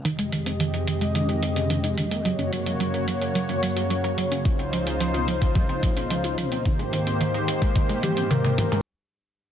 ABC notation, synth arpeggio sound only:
X:1
M:4/4
L:1/16
Q:1/4=109
K:Fm
V:1 name="Synth arpeggio sound" clef=bass
E, A, E, C E, E E, A, E, A, E, C E, E E, A, | _G, D G, _G G, B G, D G, D G, G G, B G, D | F, C F, D F, F F, C F, C F, D F, F F, C | E, A, E, C E, E E, A, E, A, E, C E, E E, A, |]